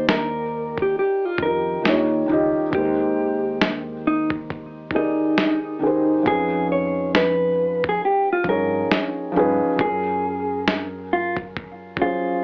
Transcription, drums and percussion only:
0, 0, Header, 1, 2, 480
1, 0, Start_track
1, 0, Tempo, 882353
1, 1485, Time_signature, 4, 2, 24, 8
1, 6764, End_track
2, 0, Start_track
2, 0, Title_t, "Drums"
2, 48, Note_on_c, 9, 38, 110
2, 102, Note_off_c, 9, 38, 0
2, 422, Note_on_c, 9, 36, 100
2, 476, Note_off_c, 9, 36, 0
2, 751, Note_on_c, 9, 36, 91
2, 805, Note_off_c, 9, 36, 0
2, 1008, Note_on_c, 9, 38, 100
2, 1062, Note_off_c, 9, 38, 0
2, 1484, Note_on_c, 9, 36, 120
2, 1539, Note_off_c, 9, 36, 0
2, 1967, Note_on_c, 9, 38, 111
2, 2021, Note_off_c, 9, 38, 0
2, 2341, Note_on_c, 9, 36, 107
2, 2396, Note_off_c, 9, 36, 0
2, 2450, Note_on_c, 9, 36, 95
2, 2504, Note_off_c, 9, 36, 0
2, 2670, Note_on_c, 9, 36, 89
2, 2724, Note_off_c, 9, 36, 0
2, 2926, Note_on_c, 9, 38, 111
2, 2981, Note_off_c, 9, 38, 0
2, 3405, Note_on_c, 9, 36, 114
2, 3460, Note_off_c, 9, 36, 0
2, 3888, Note_on_c, 9, 38, 118
2, 3942, Note_off_c, 9, 38, 0
2, 4263, Note_on_c, 9, 36, 100
2, 4318, Note_off_c, 9, 36, 0
2, 4593, Note_on_c, 9, 36, 91
2, 4647, Note_off_c, 9, 36, 0
2, 4850, Note_on_c, 9, 38, 109
2, 4904, Note_off_c, 9, 38, 0
2, 5327, Note_on_c, 9, 36, 117
2, 5381, Note_off_c, 9, 36, 0
2, 5809, Note_on_c, 9, 38, 116
2, 5863, Note_off_c, 9, 38, 0
2, 6183, Note_on_c, 9, 36, 102
2, 6238, Note_off_c, 9, 36, 0
2, 6293, Note_on_c, 9, 36, 80
2, 6347, Note_off_c, 9, 36, 0
2, 6512, Note_on_c, 9, 36, 95
2, 6566, Note_off_c, 9, 36, 0
2, 6764, End_track
0, 0, End_of_file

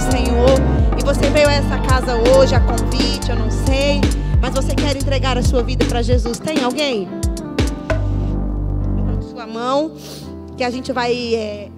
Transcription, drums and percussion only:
0, 0, Header, 1, 2, 480
1, 0, Start_track
1, 0, Key_signature, -2, "minor"
1, 0, Tempo, 444444
1, 840, Time_signature, 4, 2, 24, 8
1, 12479, End_track
2, 0, Start_track
2, 0, Title_t, "Drums"
2, 121, Note_on_c, 9, 42, 57
2, 125, Note_on_c, 9, 36, 63
2, 229, Note_off_c, 9, 42, 0
2, 233, Note_off_c, 9, 36, 0
2, 275, Note_on_c, 9, 42, 32
2, 383, Note_off_c, 9, 42, 0
2, 513, Note_on_c, 9, 40, 105
2, 606, Note_on_c, 9, 42, 56
2, 621, Note_off_c, 9, 40, 0
2, 714, Note_off_c, 9, 42, 0
2, 851, Note_on_c, 9, 36, 118
2, 959, Note_off_c, 9, 36, 0
2, 998, Note_on_c, 9, 37, 59
2, 1084, Note_on_c, 9, 42, 56
2, 1106, Note_off_c, 9, 37, 0
2, 1192, Note_off_c, 9, 42, 0
2, 1238, Note_on_c, 9, 42, 31
2, 1328, Note_on_c, 9, 40, 100
2, 1346, Note_off_c, 9, 42, 0
2, 1436, Note_off_c, 9, 40, 0
2, 1476, Note_on_c, 9, 42, 31
2, 1564, Note_off_c, 9, 42, 0
2, 1564, Note_on_c, 9, 42, 55
2, 1672, Note_off_c, 9, 42, 0
2, 2043, Note_on_c, 9, 42, 54
2, 2052, Note_on_c, 9, 36, 104
2, 2151, Note_off_c, 9, 42, 0
2, 2160, Note_off_c, 9, 36, 0
2, 2193, Note_on_c, 9, 37, 52
2, 2301, Note_off_c, 9, 37, 0
2, 2435, Note_on_c, 9, 40, 106
2, 2523, Note_on_c, 9, 42, 53
2, 2543, Note_off_c, 9, 40, 0
2, 2631, Note_off_c, 9, 42, 0
2, 2769, Note_on_c, 9, 36, 118
2, 2877, Note_off_c, 9, 36, 0
2, 2911, Note_on_c, 9, 37, 57
2, 2999, Note_on_c, 9, 42, 58
2, 3019, Note_off_c, 9, 37, 0
2, 3107, Note_off_c, 9, 42, 0
2, 3150, Note_on_c, 9, 42, 31
2, 3237, Note_on_c, 9, 40, 103
2, 3258, Note_off_c, 9, 42, 0
2, 3345, Note_off_c, 9, 40, 0
2, 3390, Note_on_c, 9, 42, 31
2, 3479, Note_off_c, 9, 42, 0
2, 3479, Note_on_c, 9, 42, 54
2, 3587, Note_off_c, 9, 42, 0
2, 3634, Note_on_c, 9, 37, 34
2, 3742, Note_off_c, 9, 37, 0
2, 3959, Note_on_c, 9, 42, 55
2, 3966, Note_on_c, 9, 36, 62
2, 4067, Note_off_c, 9, 42, 0
2, 4074, Note_off_c, 9, 36, 0
2, 4115, Note_on_c, 9, 42, 30
2, 4223, Note_off_c, 9, 42, 0
2, 4352, Note_on_c, 9, 40, 106
2, 4358, Note_on_c, 9, 36, 99
2, 4441, Note_on_c, 9, 42, 53
2, 4460, Note_off_c, 9, 40, 0
2, 4466, Note_off_c, 9, 36, 0
2, 4549, Note_off_c, 9, 42, 0
2, 4686, Note_on_c, 9, 36, 116
2, 4794, Note_off_c, 9, 36, 0
2, 4830, Note_on_c, 9, 37, 56
2, 4922, Note_on_c, 9, 42, 54
2, 4938, Note_off_c, 9, 37, 0
2, 5030, Note_off_c, 9, 42, 0
2, 5074, Note_on_c, 9, 42, 30
2, 5159, Note_on_c, 9, 40, 105
2, 5182, Note_off_c, 9, 42, 0
2, 5267, Note_off_c, 9, 40, 0
2, 5312, Note_on_c, 9, 42, 29
2, 5403, Note_off_c, 9, 42, 0
2, 5403, Note_on_c, 9, 42, 52
2, 5511, Note_off_c, 9, 42, 0
2, 5885, Note_on_c, 9, 42, 53
2, 5889, Note_on_c, 9, 36, 104
2, 5993, Note_off_c, 9, 42, 0
2, 5997, Note_off_c, 9, 36, 0
2, 6036, Note_on_c, 9, 37, 47
2, 6144, Note_off_c, 9, 37, 0
2, 6274, Note_on_c, 9, 40, 105
2, 6365, Note_on_c, 9, 42, 52
2, 6382, Note_off_c, 9, 40, 0
2, 6473, Note_off_c, 9, 42, 0
2, 6612, Note_on_c, 9, 36, 112
2, 6720, Note_off_c, 9, 36, 0
2, 6759, Note_on_c, 9, 37, 53
2, 6846, Note_on_c, 9, 42, 51
2, 6867, Note_off_c, 9, 37, 0
2, 6954, Note_off_c, 9, 42, 0
2, 6996, Note_on_c, 9, 42, 28
2, 7086, Note_on_c, 9, 40, 98
2, 7104, Note_off_c, 9, 42, 0
2, 7194, Note_off_c, 9, 40, 0
2, 7239, Note_on_c, 9, 42, 28
2, 7328, Note_off_c, 9, 42, 0
2, 7328, Note_on_c, 9, 42, 48
2, 7436, Note_off_c, 9, 42, 0
2, 7478, Note_on_c, 9, 37, 31
2, 7586, Note_off_c, 9, 37, 0
2, 7809, Note_on_c, 9, 42, 49
2, 7812, Note_on_c, 9, 36, 60
2, 7917, Note_off_c, 9, 42, 0
2, 7920, Note_off_c, 9, 36, 0
2, 7960, Note_on_c, 9, 42, 28
2, 8068, Note_off_c, 9, 42, 0
2, 8193, Note_on_c, 9, 40, 98
2, 8202, Note_on_c, 9, 36, 96
2, 8286, Note_on_c, 9, 42, 49
2, 8301, Note_off_c, 9, 40, 0
2, 8310, Note_off_c, 9, 36, 0
2, 8394, Note_off_c, 9, 42, 0
2, 8531, Note_on_c, 9, 38, 93
2, 8639, Note_off_c, 9, 38, 0
2, 12479, End_track
0, 0, End_of_file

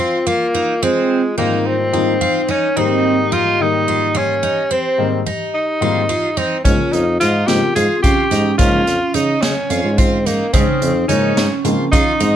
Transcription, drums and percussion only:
0, 0, Header, 1, 2, 480
1, 0, Start_track
1, 0, Key_signature, -4, "major"
1, 0, Tempo, 555042
1, 713, Time_signature, 7, 3, 24, 8
1, 10680, End_track
2, 0, Start_track
2, 0, Title_t, "Drums"
2, 5752, Note_on_c, 9, 36, 98
2, 5752, Note_on_c, 9, 42, 74
2, 5838, Note_off_c, 9, 36, 0
2, 5839, Note_off_c, 9, 42, 0
2, 5994, Note_on_c, 9, 42, 56
2, 6081, Note_off_c, 9, 42, 0
2, 6233, Note_on_c, 9, 42, 60
2, 6320, Note_off_c, 9, 42, 0
2, 6470, Note_on_c, 9, 38, 102
2, 6470, Note_on_c, 9, 42, 76
2, 6556, Note_off_c, 9, 38, 0
2, 6556, Note_off_c, 9, 42, 0
2, 6711, Note_on_c, 9, 42, 60
2, 6797, Note_off_c, 9, 42, 0
2, 6952, Note_on_c, 9, 36, 99
2, 6952, Note_on_c, 9, 42, 78
2, 7038, Note_off_c, 9, 42, 0
2, 7039, Note_off_c, 9, 36, 0
2, 7195, Note_on_c, 9, 38, 33
2, 7195, Note_on_c, 9, 42, 62
2, 7281, Note_off_c, 9, 38, 0
2, 7281, Note_off_c, 9, 42, 0
2, 7431, Note_on_c, 9, 42, 74
2, 7432, Note_on_c, 9, 36, 106
2, 7517, Note_off_c, 9, 42, 0
2, 7519, Note_off_c, 9, 36, 0
2, 7672, Note_on_c, 9, 38, 31
2, 7672, Note_on_c, 9, 42, 56
2, 7759, Note_off_c, 9, 38, 0
2, 7759, Note_off_c, 9, 42, 0
2, 7914, Note_on_c, 9, 42, 60
2, 8001, Note_off_c, 9, 42, 0
2, 8152, Note_on_c, 9, 38, 107
2, 8152, Note_on_c, 9, 42, 84
2, 8238, Note_off_c, 9, 38, 0
2, 8238, Note_off_c, 9, 42, 0
2, 8394, Note_on_c, 9, 42, 60
2, 8480, Note_off_c, 9, 42, 0
2, 8634, Note_on_c, 9, 36, 100
2, 8637, Note_on_c, 9, 42, 82
2, 8721, Note_off_c, 9, 36, 0
2, 8723, Note_off_c, 9, 42, 0
2, 8877, Note_on_c, 9, 42, 68
2, 8964, Note_off_c, 9, 42, 0
2, 9113, Note_on_c, 9, 36, 110
2, 9115, Note_on_c, 9, 42, 81
2, 9200, Note_off_c, 9, 36, 0
2, 9201, Note_off_c, 9, 42, 0
2, 9356, Note_on_c, 9, 42, 63
2, 9442, Note_off_c, 9, 42, 0
2, 9595, Note_on_c, 9, 42, 60
2, 9681, Note_off_c, 9, 42, 0
2, 9835, Note_on_c, 9, 38, 114
2, 9835, Note_on_c, 9, 42, 84
2, 9922, Note_off_c, 9, 38, 0
2, 9922, Note_off_c, 9, 42, 0
2, 10075, Note_on_c, 9, 42, 60
2, 10162, Note_off_c, 9, 42, 0
2, 10314, Note_on_c, 9, 36, 107
2, 10315, Note_on_c, 9, 42, 81
2, 10400, Note_off_c, 9, 36, 0
2, 10402, Note_off_c, 9, 42, 0
2, 10555, Note_on_c, 9, 42, 60
2, 10641, Note_off_c, 9, 42, 0
2, 10680, End_track
0, 0, End_of_file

